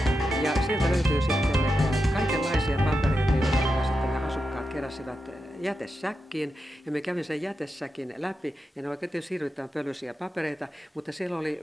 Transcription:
0.00 0.38 C2 medium
0.06 0.30 G4 medium
0.06 kick medium
0.06 closed hi-hat soft
0.06 high conga medium
0.20 cross-stick medium
0.20 low agogo medium
0.30 0.48 C4 soft
0.30 0.47 E4 soft
0.30 0.46 G4 medium
0.30 0.44 A4 medium
0.30 closed hi-hat soft
0.30 muted conga soft
0.45 0.68 G4 medium
0.45 closed hi-hat soft
0.55 kick medium
0.55 cross-stick medium
0.55 closed hi-hat soft
0.55 muted conga soft
0.55 high conga medium
0.55 low agogo medium
0.69 0.93 A4 medium
0.79 1.00 C2 medium
0.79 0.97 C4 soft
0.79 0.96 E4 soft
0.79 0.95 G4 soft
0.79 cross-stick medium
0.79 closed hi-hat soft
0.79 muted conga soft
0.79 low agogo medium
0.93 muted clean electric guitar stroke medium
0.93 closed hi-hat soft
1.04 1.25 C2 medium
1.04 1.29 C5 medium
1.04 kick medium
1.04 closed hi-hat soft
1.04 high conga medium
1.29 1.50 G2 medium
1.29 1.47 C4 medium
1.29 1.46 E4 medium
1.29 1.45 G4 medium
1.29 1.53 D5 medium
1.29 cross-stick medium
1.29 closed hi-hat soft
1.29 low agogo medium
1.43 kick medium
1.43 closed hi-hat soft
1.53 2.36 G1 medium
1.53 1.70 G3 medium
1.53 1.70 C4 medium
1.53 1.70 D4 medium
1.53 1.71 G4 medium
1.53 1.67 C5 medium
1.53 kick medium
1.53 closed hi-hat soft
1.53 muted conga soft
1.68 1.91 A4 medium
1.68 cross-stick medium
1.68 low agogo medium
1.79 1.96 C4 soft
1.79 1.96 D4 medium
1.79 1.95 G4 medium
1.79 closed hi-hat soft
1.79 high conga medium
1.92 2.16 G4 medium
1.92 closed hi-hat soft
2.04 kick medium
2.04 closed hi-hat soft
2.17 2.28 G4 medium
2.17 cross-stick medium
2.17 low agogo medium
2.29 2.46 C4 soft
2.29 2.45 D4 soft
2.29 2.45 G4 medium
2.29 2.53 C5 medium
2.29 closed hi-hat soft
2.43 closed hi-hat soft
2.54 2.77 A4 medium
2.54 kick medium
2.54 muted conga soft
2.54 low conga medium
2.54 low agogo medium
2.68 kick soft
2.78 2.99 G1 medium
2.78 2.95 C4 soft
2.78 2.95 D4 soft
2.78 2.94 G4 medium
2.78 2.91 G4 medium
2.78 muted conga soft
2.78 low conga medium
2.78 low agogo medium
2.92 3.15 A4 medium
2.92 kick soft
3.04 3.24 G1 medium
3.04 kick medium
3.04 high conga medium
3.17 3.40 G4 medium
3.27 3.49 D2 medium
3.27 3.45 C4 soft
3.27 3.44 D4 soft
3.27 3.43 G4 medium
3.27 kick medium
3.27 high conga medium
3.27 low agogo medium
3.42 3.52 A4 medium
3.42 snare medium
3.50 8.36 C2 medium
3.50 8.36 G3 medium
3.50 8.39 C4 medium
3.50 3.61 C5 medium
3.50 kick medium
3.50 snare medium
3.50 crash medium
3.50 muted conga medium
3.50 low agogo medium
3.56 8.42 E4 medium
3.56 8.44 G4 medium
3.56 8.39 E5 medium
3.61 3.65 G5 medium
3.61 8.47 C6 medium

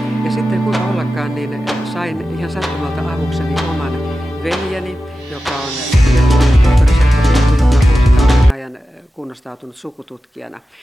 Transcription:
0.00 2.12 B2 medium
0.00 2.12 A3 medium
0.00 2.12 D4 medium
0.00 downlifter medium
0.74 clap medium
1.68 clap loud
2.15 5.90 E2 medium
2.15 5.90 D3 medium
2.15 5.90 G4 medium
2.63 clap loud
3.57 clap loud
4.52 clap loud
4.99 reverse cymbal medium
5.46 clap loud
5.93 6.84 B1 loud
5.93 6.39 B2 medium
5.93 kick loud
5.93 closed hi-hat medium
5.93 crash medium
5.93 ride medium
6.07 snare medium
6.07 closed hi-hat soft
6.17 ride medium
6.30 6.43 B3 medium
6.30 6.43 D4 medium
6.30 6.43 A4 loud
6.30 snare medium
6.30 closed hi-hat medium
6.41 6.49 B2 medium
6.41 snare loud
6.41 clap loud
6.41 closed hi-hat medium
6.41 ride medium
6.54 6.64 F#3 medium
6.54 kick loud
6.54 closed hi-hat soft
6.64 6.72 B2 medium
6.64 6.79 B3 medium
6.64 6.79 D4 medium
6.64 6.79 A4 loud
6.64 ride medium
6.77 kick medium
6.77 closed hi-hat medium
6.88 7.12 B1 medium
6.88 7.00 E3 medium
6.88 closed hi-hat medium
6.88 ride medium
7.01 7.47 D3 loud
7.01 closed hi-hat soft
7.11 7.56 A1 loud
7.11 ride medium
7.24 7.37 B3 medium
7.24 7.37 D4 medium
7.24 7.37 A4 medium
7.24 snare medium
7.24 closed hi-hat medium
7.35 snare loud
7.35 clap loud
7.35 closed hi-hat medium
7.35 ride medium
7.48 closed hi-hat soft
7.59 7.78 B1 medium
7.59 7.73 B3 medium
7.59 7.74 D4 medium
7.59 7.73 A4 medium
7.59 ride medium
7.72 snare medium
7.72 closed hi-hat medium
7.82 8.50 B1 loud
7.82 8.28 B2 medium
7.82 kick loud
7.82 closed hi-hat medium
7.82 ride medium
7.95 closed hi-hat soft
7.95 ride soft
8.06 kick medium
8.06 ride medium
8.19 8.41 B3 medium
8.19 8.41 D4 medium
8.19 8.41 A4 medium
8.19 snare medium
8.19 closed hi-hat medium
8.29 8.38 B2 medium
8.29 snare loud
8.29 clap loud
8.29 closed hi-hat medium
8.29 ride medium
8.43 8.50 F#3 medium
8.43 kick loud
8.43 closed hi-hat soft

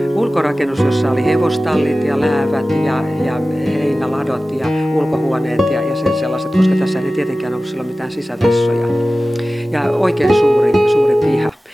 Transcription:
0.00 0.77 C#3 medium
0.00 1.72 F#3 medium
0.00 0.71 C#4 medium
0.00 0.72 F4 soft
0.00 0.77 G#4 medium
0.77 4.63 G#2 medium
0.77 1.72 B3 soft
0.77 1.24 F#4 medium
0.77 2.21 B4 medium
1.26 4.57 F#4 soft
1.72 3.65 G#3 medium
1.72 3.17 B3 soft
2.22 4.58 A#4 medium
2.69 4.57 D#3 medium
3.19 4.64 B3 medium
3.66 4.57 G#3 soft
4.64 8.37 D#3 medium
5.13 8.37 F#4 soft
5.59 6.05 C#5 medium
6.06 8.42 C#5 loud
6.54 8.42 F#3 medium
8.41 11.49 A#2 medium
8.41 9.83 A#4 medium
8.89 9.82 C#4 soft
9.83 11.49 C#4 soft
9.83 10.28 G#4 soft
10.23 10.30 F#4 medium
10.28 11.49 A#3 medium
10.28 10.73 G#4 loud
10.74 11.49 G#4 loud
11.21 11.49 D#3 medium

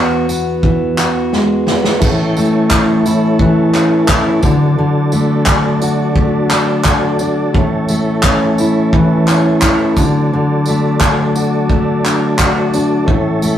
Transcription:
0.00 2.02 E2 medium
0.00 0.28 B3 medium
0.00 0.97 F#4 medium
0.29 1.67 B3 medium
0.29 tambourine medium
0.63 3.40 E3 medium
0.63 kick loud
0.98 2.09 F#4 medium
0.98 clap medium
0.98 tambourine medium
1.33 2.09 G#3 medium
1.33 snare medium
1.67 2.10 B3 medium
1.67 snare medium
1.84 snare medium
1.99 4.51 A2 medium
1.99 4.40 E3 medium
1.99 4.40 C#4 medium
1.99 13.57 A4 medium
1.99 kick loud
1.99 crash medium
2.37 5.13 A3 medium
2.37 tambourine medium
2.71 3.73 C#4 medium
2.71 kick loud
2.71 clap loud
3.06 4.08 E4 medium
3.06 tambourine medium
3.39 4.43 E3 medium
3.39 kick loud
3.74 4.50 C#4 medium
3.74 clap medium
3.74 tambourine medium
4.08 4.51 E4 medium
4.08 kick loud
4.08 clap loud
4.42 4.77 D3 medium
4.42 7.51 F#3 medium
4.42 7.51 D4 medium
4.42 kick loud
4.42 tambourine medium
4.79 7.55 D3 medium
5.12 6.16 A3 medium
5.12 tambourine medium
5.46 6.50 D4 medium
5.46 kick loud
5.46 clap loud
5.82 6.84 F#4 medium
5.82 tambourine medium
6.16 7.89 A3 medium
6.16 kick loud
6.50 7.19 D4 medium
6.50 clap medium
6.50 tambourine medium
6.85 7.62 F#4 medium
6.85 kick loud
6.85 clap loud
7.19 7.62 D4 medium
7.19 tambourine medium
7.53 10.04 A2 medium
7.53 9.94 E3 medium
7.53 9.94 C#4 medium
7.53 kick loud
7.88 10.68 A3 medium
7.88 tambourine medium
8.23 9.28 C#4 medium
8.23 kick loud
8.23 clap loud
8.58 9.62 E4 medium
8.58 tambourine medium
8.93 9.98 E3 medium
8.93 kick loud
9.28 10.05 C#4 medium
9.28 clap medium
9.28 tambourine medium
9.62 10.04 E4 medium
9.62 kick loud
9.62 clap loud
9.96 10.32 D3 medium
9.96 13.05 F#3 medium
9.96 13.05 D4 medium
9.96 kick medium
9.96 tambourine medium
10.33 13.09 D3 medium
10.66 11.70 A3 medium
10.66 tambourine medium
11.01 12.04 D4 medium
11.01 kick loud
11.01 clap loud
11.36 12.38 F#4 medium
11.36 tambourine medium
11.70 13.43 A3 medium
11.70 kick loud
12.05 12.73 D4 medium
12.05 clap medium
12.05 tambourine medium
12.39 13.15 F#4 medium
12.39 kick loud
12.39 clap loud
12.74 13.15 D4 medium
12.74 tambourine medium
13.06 13.57 A2 medium
13.06 13.57 E3 medium
13.06 13.57 C#4 medium
13.06 kick loud
13.42 13.57 A3 medium
13.42 tambourine medium

